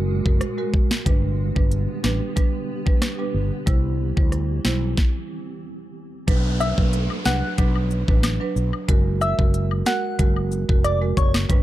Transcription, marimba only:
0.25 G#3 F#4 A#4
0.58 G#3 F#4 A#4
1.06 G3 D4 B4
1.56 G3 D4 B4
2.04 G3 D4 B4
2.36 G3 D4 B4
2.86 G3 D4 B4
3.19 G3 D4 B4
3.67 G3 E4 C5
4.17 G3 E4 C5
4.65 G3 E4 C5
6.27 F#3 D4 B4
6.77 F#3 D4 B4
7.25 F#3 D4 B4
7.58 F#3 D4 B4
8.08 F#3 D4 B4
8.40 F#3 D4 B4
8.88 G#3 F#4 A#4
9.38 G#3 F#4 A#4
9.86 G#3 F#4 A#4
10.19 G#3 F#4 A#4
10.69 G#3 F#4 A#4
11.01 G#3 F#4 A#4
11.49 G3 D4 B4

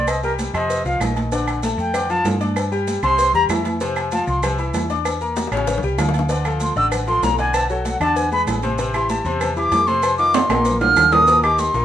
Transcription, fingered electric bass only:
Already playing: C2
0.54 F2
0.85 C2
1.00 A#1
1.78 F2
2.25 G2
3.03 C2
3.33 E2
3.49 F2
4.27 C2
4.74 E2
5.51 A1
5.83 C2
5.98 D2
6.76 A1
7.22 B1
8.00 E2
8.47 A1
9.25 E2
9.71 F2
10.49 A#1
10.96 D#2
11.74 A#1

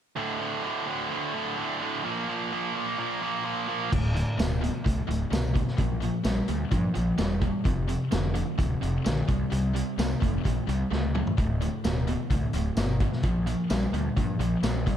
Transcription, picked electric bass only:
3.93 D1
4.39 D1
4.86 C2
5.09 D1
5.32 C2
5.78 A#1
6.25 A#1
6.49 D2
6.72 G2
6.96 A#1
7.19 E1
7.65 F1
8.12 F1
8.59 D1
8.82 F1
9.06 A#1
9.28 C2
9.52 C2
9.98 C2
10.22 F1
10.45 A#1
10.68 C2
10.91 C#2
11.38 D1
11.85 D1
12.30 C2
12.54 D1
12.77 G1
13.23 A#1
13.71 A#1
13.93 D2
14.17 G2
14.39 A#1
14.63 A#1

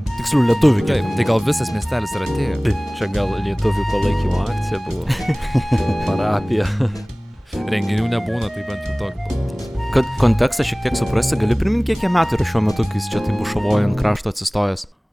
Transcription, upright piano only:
0.79 D#3 G#3 C#4 F#4 A#4
2.26 D#3 G#3 C#4 F#4 A#4
4.02 A#2 E3 D#4 G#4 B4
5.78 E3 A3 D4 G4 B4
6.06 D#3 G#3 C#4 F#4 A#4
7.53 F3 A#3 D#4 G#4 C5
9.30 C3 G3 F4 A#4 C#5
10.92 C3 G3 F4 A#4 C#5
13.12 F3 A#3 D#4 G#4 C5
13.71 F3 A#3 D#4 G#4 D#5

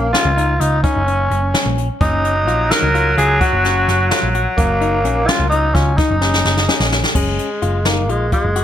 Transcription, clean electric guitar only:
0.14 C#4
0.37 D#4
0.61 F4
0.84 D#4
1.07 C#4
1.54 C#4
2.01 C#4
2.48 F4
2.70 D#4
2.95 F4
3.17 F4
3.40 F#4
3.64 C#4
4.11 F4
4.35 F#4
4.81 D#4
5.05 C#4
5.28 C#4
5.52 D#4
5.75 F4
5.99 D#4
6.21 C#4
6.69 C#4
7.15 C#4
7.62 F4
7.86 D#4
8.09 F4
8.33 F4
8.56 F#4

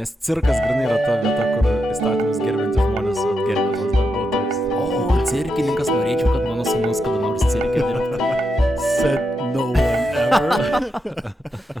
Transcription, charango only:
0.44 A4 D5 F#5
0.84 A4 D5 F#5
1.04 D5 F#5
1.24 A4 D5 F#5
1.63 A4 D5 F#5
1.83 D5 F#5
2.01 A4 D5 F#5
2.39 A4 D5 F#5
2.58 D5 F#5
2.78 G4 B4 D5 G5 B5
3.15 B4 D5 G5 B5
3.36 B4 D5 B5
3.55 G4 B4 D5 G5 B5
3.95 B4 D5 G5 B5
4.14 B4 D5 B5
4.32 G4 B4 D5 G5 B5
4.70 B4 D5 G5 B5
4.90 B4 D5 B5
5.09 E4 G4 E5 G5 B5
5.48 E4 E5 G5 B5
5.68 E4 E5 B5
5.87 E4 G4 E5 G5 B5
6.26 E4 E5 G5 B5
6.46 E4 E5 B5
6.65 E4 G4 E5 G5 B5
7.04 E4 E5 G5 B5
7.23 E4 E5 B5
7.40 E4 G4 E5 G5 B5
7.80 E4 E5 G5 B5
8.00 E4 E5 B5
8.19 E4 G4 E5 G5 B5
8.57 E4 E5 G5 B5
8.78 E4 E5 B5
8.97 E4 G4 E5 G5 B5
9.38 E4 E5 G5 B5
9.58 E4 E5 B5
9.77 A4 D5 F#5
10.15 A4 D5 F#5
10.33 D5 F#5
10.53 A4 D5 F#5

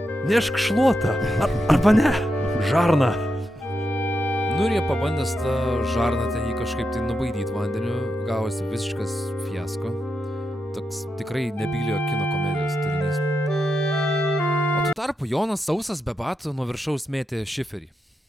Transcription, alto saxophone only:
Already playing: G4
1.00 F#4
3.62 G4
5.38 G4
6.31 F#4
7.33 G4
8.41 G4
11.59 F4
12.55 A4
13.48 G4
14.39 F4

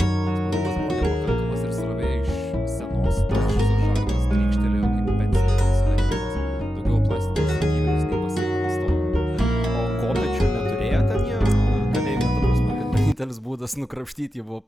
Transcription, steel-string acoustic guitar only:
0.00 C#5
0.52 A#4
0.90 F#4
1.04 G#4
3.35 A#4
3.49 G#4
3.59 A#4
3.95 B4
4.09 C#5
5.35 A#4
5.48 G#4
5.58 A#4
5.98 B4
6.12 C#5
7.36 G#4
7.48 F#4
7.62 G#4
8.36 F#4
9.38 E4
9.64 E4
10.16 F#4
10.40 G#4
11.45 G#4
11.95 A#4
12.21 B4
12.97 G#4

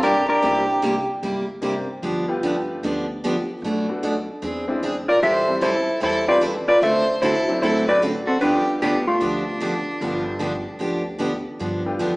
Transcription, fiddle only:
0.02 G4
0.28 G4
5.09 A#4
5.21 C5
5.62 A4
6.02 A4
6.28 B4
6.68 B4
6.82 C5
7.22 A4
7.62 A4
7.87 B4
8.26 F#4
8.41 G4
8.81 D4
9.08 D4

